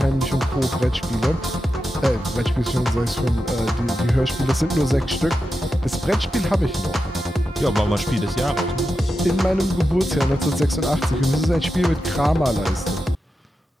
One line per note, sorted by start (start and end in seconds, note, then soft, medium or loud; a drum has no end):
0.00 8.98 F3 medium
0.00 0.07 F3 medium
0.00 2.48 A3 medium
0.00 kick loud
0.00 closed hi-hat medium
0.00 tambourine soft
0.11 0.17 F1 medium
0.21 0.27 F1 loud
0.21 0.25 F4 medium
0.21 open hi-hat loud
0.21 tambourine medium
0.31 0.37 F1 loud
0.31 0.36 F3 medium
0.31 closed hi-hat medium
0.31 tambourine soft
0.42 kick loud
0.42 clap loud
0.42 closed hi-hat medium
0.42 tambourine soft
0.52 0.58 F#1 medium
0.52 0.58 F#4 medium
0.62 0.68 F2 medium
0.62 open hi-hat loud
0.62 tambourine loud
0.72 0.78 F2 medium
0.72 0.77 D#3 medium
0.72 closed hi-hat medium
0.72 tambourine medium
0.82 0.87 F3 medium
0.82 kick loud
0.82 closed hi-hat medium
0.82 tambourine soft
0.93 0.99 F1 medium
1.03 1.09 F1 medium
1.03 1.05 F3 medium
1.03 open hi-hat loud
1.03 tambourine medium
1.13 1.19 F1 loud
1.13 closed hi-hat medium
1.13 tambourine soft
1.23 1.30 F3 medium
1.23 kick loud
1.23 clap loud
1.23 closed hi-hat medium
1.23 tambourine soft
1.33 1.40 F1 medium
1.44 1.50 F1 loud
1.44 1.48 F4 medium
1.44 open hi-hat loud
1.44 tambourine loud
1.54 1.60 F1 medium
1.54 1.58 F3 medium
1.54 closed hi-hat medium
1.54 tambourine soft
1.64 kick loud
1.64 closed hi-hat medium
1.64 tambourine soft
1.74 1.80 F1 medium
1.74 1.81 F#4 medium
1.74 clap soft
1.84 1.91 F1 loud
1.84 open hi-hat loud
1.84 tambourine medium
1.95 2.01 F1 medium
1.95 1.99 D#3 medium
1.95 closed hi-hat medium
1.95 tambourine soft
2.05 2.09 F3 medium
2.05 kick loud
2.05 clap loud
2.05 closed hi-hat medium
2.05 tambourine soft
2.15 2.21 F1 medium
2.25 2.31 F1 medium
2.25 2.28 F3 medium
2.25 open hi-hat loud
2.25 tambourine loud
2.35 2.42 F1 medium
2.35 closed hi-hat medium
2.35 tambourine medium
2.46 5.74 C4 medium
2.46 2.52 F4 medium
2.46 kick loud
2.46 closed hi-hat medium
2.46 tambourine soft
2.56 2.62 F1 medium
2.66 2.72 F1 loud
2.66 2.70 F4 medium
2.66 open hi-hat loud
2.66 tambourine medium
2.76 2.82 F1 loud
2.76 2.81 F3 medium
2.76 closed hi-hat medium
2.76 tambourine medium
2.87 kick loud
2.87 clap loud
2.87 closed hi-hat medium
2.87 tambourine soft
2.97 3.03 F1 medium
2.97 3.03 F#4 medium
3.06 3.13 F1 loud
3.06 open hi-hat loud
3.06 tambourine medium
3.17 3.23 F1 loud
3.17 3.21 D#3 medium
3.17 closed hi-hat medium
3.17 tambourine medium
3.27 3.32 F3 medium
3.27 kick loud
3.27 closed hi-hat medium
3.27 tambourine soft
3.38 3.44 F1 medium
3.47 3.54 F1 medium
3.47 3.50 F3 medium
3.47 open hi-hat loud
3.47 tambourine medium
3.58 3.64 F1 loud
3.58 closed hi-hat medium
3.58 tambourine medium
3.68 3.75 F4 medium
3.68 kick loud
3.68 clap loud
3.68 closed hi-hat medium
3.78 3.84 F#1 medium
3.89 3.95 F2 medium
3.89 3.93 F4 medium
3.89 open hi-hat loud
3.89 tambourine medium
3.99 4.05 F2 medium
3.99 4.03 F3 medium
3.99 closed hi-hat medium
3.99 tambourine medium
4.09 kick loud
4.09 closed hi-hat medium
4.09 tambourine soft
4.19 4.25 F1 medium
4.19 4.26 F#4 medium
4.29 4.35 F1 loud
4.29 open hi-hat loud
4.29 tambourine medium
4.40 4.46 F1 medium
4.40 4.44 D#3 medium
4.40 closed hi-hat medium
4.40 tambourine medium
4.50 4.54 F3 medium
4.50 kick loud
4.50 clap loud
4.50 closed hi-hat medium
4.50 tambourine soft
4.60 4.66 F1 medium
4.70 4.76 F1 loud
4.70 4.73 F3 medium
4.70 open hi-hat loud
4.70 tambourine medium
4.80 4.86 F1 medium
4.80 closed hi-hat medium
4.80 tambourine soft
4.91 4.97 F4 medium
4.91 kick loud
4.91 closed hi-hat medium
4.91 tambourine soft
5.01 5.07 F1 medium
5.01 clap soft
5.11 5.17 F1 loud
5.11 5.15 F4 medium
5.11 open hi-hat loud
5.11 tambourine medium
5.21 5.27 F1 loud
5.21 5.25 F3 medium
5.21 closed hi-hat medium
5.21 tambourine soft
5.31 kick loud
5.31 clap loud
5.31 closed hi-hat medium
5.31 tambourine soft
5.42 5.48 F1 medium
5.42 5.48 F#4 medium
5.51 5.58 F1 medium
5.51 open hi-hat loud
5.51 tambourine loud
5.62 5.68 F1 medium
5.62 5.66 D#3 medium
5.62 closed hi-hat medium
5.62 tambourine medium
5.72 5.76 F3 medium
5.72 9.01 F4 medium
5.72 kick loud
5.72 closed hi-hat medium
5.72 tambourine soft
5.82 5.88 F1 medium
5.93 5.99 F1 loud
5.93 5.95 F3 medium
5.93 open hi-hat medium
5.93 tambourine medium
6.03 6.09 F1 medium
6.03 closed hi-hat medium
6.03 tambourine soft
6.13 6.19 F4 medium
6.13 kick loud
6.13 clap loud
6.13 closed hi-hat medium
6.13 tambourine soft
6.23 6.29 F1 medium
6.33 6.40 F1 loud
6.33 6.38 F4 medium
6.33 open hi-hat loud
6.33 tambourine medium
6.44 6.50 F1 medium
6.44 6.48 F3 medium
6.44 closed hi-hat medium
6.44 tambourine soft
6.54 kick loud
6.54 closed hi-hat medium
6.54 tambourine soft
6.64 6.70 F1 medium
6.64 6.71 F#4 medium
6.74 6.80 F1 loud
6.74 open hi-hat loud
6.74 tambourine medium
6.84 6.91 F1 loud
6.84 6.89 D#3 medium
6.84 closed hi-hat medium
6.84 tambourine medium
6.95 6.99 F3 medium
6.95 kick loud
6.95 clap loud
6.95 closed hi-hat medium
6.95 tambourine soft
7.05 7.11 F#1 medium
7.15 7.21 F2 medium
7.15 7.18 F3 medium
7.15 open hi-hat loud
7.15 tambourine medium
7.25 7.31 F2 medium
7.25 closed hi-hat medium
7.25 tambourine medium
7.35 7.42 F4 medium
7.35 kick loud
7.35 closed hi-hat medium
7.35 tambourine soft
7.46 7.52 F1 medium
7.56 7.62 F1 loud
7.56 7.60 F4 medium
7.56 open hi-hat loud
7.56 tambourine loud
7.66 7.72 F1 medium
7.66 7.70 F3 medium
7.66 closed hi-hat medium
7.66 tambourine medium
7.76 kick loud
7.76 clap loud
7.76 closed hi-hat medium
7.76 tambourine soft
7.87 7.93 F1 medium
7.87 7.93 F#4 medium
7.97 8.03 F1 loud
7.97 open hi-hat loud
7.97 tambourine medium
8.07 8.13 F1 medium
8.07 8.11 D#3 medium
8.07 open hi-hat medium
8.07 tambourine soft
8.17 8.21 F3 medium
8.17 closed hi-hat medium
8.17 tambourine soft
8.17 swell medium
8.27 8.33 F1 medium
8.27 clap soft
8.38 8.44 F1 loud
8.38 8.40 F3 medium
8.38 open hi-hat loud
8.38 tambourine medium
8.48 8.54 F1 loud
8.48 closed hi-hat medium
8.48 tambourine medium
8.58 8.62 F3 medium
8.58 clap loud
8.58 closed hi-hat medium
8.58 tambourine soft
8.68 8.74 F1 medium
8.78 8.84 F1 medium
8.78 8.85 F4 medium
8.78 open hi-hat loud
8.78 tambourine medium
8.89 8.95 F1 medium
8.89 8.93 F3 medium
8.89 closed hi-hat medium
8.89 tambourine medium
8.99 13.15 F3 medium
8.99 9.03 F3 medium
8.99 13.15 C4 medium
8.99 kick loud
8.99 closed hi-hat medium
8.99 crash medium
8.99 tambourine soft
9.09 9.15 F1 medium
9.09 high bongo soft
9.19 9.25 F1 loud
9.19 9.23 F3 loud
9.19 open hi-hat loud
9.19 tambourine medium
9.29 9.35 F1 loud
9.29 closed hi-hat medium
9.29 tambourine medium
9.29 high bongo medium
9.40 9.46 F4 medium
9.40 kick loud
9.40 clap loud
9.40 closed hi-hat medium
9.40 tambourine soft
9.50 9.56 F1 medium
9.60 9.66 F1 loud
9.60 9.64 F4 medium
9.60 open hi-hat loud
9.60 tambourine medium
9.60 high bongo soft
9.70 9.76 F1 loud
9.70 9.74 F3 medium
9.70 closed hi-hat medium
9.70 tambourine medium
9.80 kick loud
9.80 closed hi-hat medium
9.80 tambourine soft
9.80 high bongo medium
9.91 9.97 F1 medium
9.91 9.97 F#4 medium
10.01 10.07 F1 medium
10.01 open hi-hat loud
10.01 tambourine medium
10.11 10.17 F1 medium
10.11 10.15 D#3 medium
10.11 closed hi-hat medium
10.11 tambourine medium
10.11 high bongo soft
10.21 10.25 F3 medium
10.21 kick loud
10.21 clap loud
10.21 closed hi-hat medium
10.31 10.37 F#1 medium
10.31 high bongo medium
10.42 10.48 F2 loud
10.42 10.46 F3 loud
10.42 open hi-hat loud
10.42 tambourine medium
10.51 10.58 F2 medium
10.51 closed hi-hat medium
10.51 tambourine medium
10.62 10.68 F4 medium
10.62 kick loud
10.62 closed hi-hat medium
10.62 tambourine soft
10.62 high bongo soft
10.72 10.78 F1 medium
10.82 10.88 F1 loud
10.82 10.87 F4 medium
10.82 open hi-hat loud
10.82 tambourine loud
10.82 high bongo medium
10.93 10.99 F1 loud
10.93 10.97 F3 medium
10.93 closed hi-hat medium
10.93 tambourine medium
11.02 kick loud
11.02 clap loud
11.02 closed hi-hat medium
11.02 tambourine soft
11.13 11.19 F1 medium
11.13 11.19 F#4 medium
11.13 high bongo soft
11.23 11.29 F1 loud
11.23 open hi-hat loud
11.23 tambourine medium
11.33 11.40 F1 loud
11.33 11.38 D#3 medium
11.33 closed hi-hat medium
11.33 tambourine medium
11.33 high bongo medium
11.43 11.48 F3 medium
11.43 kick loud
11.43 closed hi-hat medium
11.43 tambourine soft
11.54 11.60 F1 medium
11.54 clap soft
11.64 11.70 F1 loud
11.64 11.68 F3 loud
11.64 open hi-hat loud
11.64 tambourine medium
11.64 high bongo soft
11.74 11.80 F1 loud
11.74 closed hi-hat medium
11.74 tambourine medium
11.84 11.91 F4 medium
11.84 kick loud
11.84 clap loud
11.84 closed hi-hat medium
11.84 tambourine soft
11.84 high bongo medium
11.95 12.01 F1 medium
12.05 12.11 F1 loud
12.05 12.09 F4 medium
12.05 open hi-hat loud
12.05 tambourine loud
12.15 12.21 F1 medium
12.15 12.19 F3 medium
12.15 closed hi-hat medium
12.15 tambourine medium
12.15 high bongo soft
12.25 kick loud
12.25 closed hi-hat medium
12.25 tambourine soft
12.35 12.42 F1 medium
12.35 12.42 F#4 medium
12.35 high bongo medium
12.46 12.52 F1 medium
12.46 open hi-hat loud
12.46 tambourine loud
12.56 12.62 F1 loud
12.56 12.60 D#3 medium
12.56 closed hi-hat medium
12.56 tambourine medium
12.66 12.70 F3 medium
12.66 kick loud
12.66 clap loud
12.66 closed hi-hat medium
12.66 tambourine soft
12.66 high bongo soft
12.76 12.82 F1 medium
12.86 12.93 F1 loud
12.86 12.91 F3 loud
12.86 open hi-hat loud
12.86 tambourine loud
12.86 high bongo medium
12.97 13.03 F1 medium
12.97 closed hi-hat medium
12.97 tambourine medium
13.06 13.13 F4 medium
13.06 kick loud
13.06 closed hi-hat medium
13.06 tambourine soft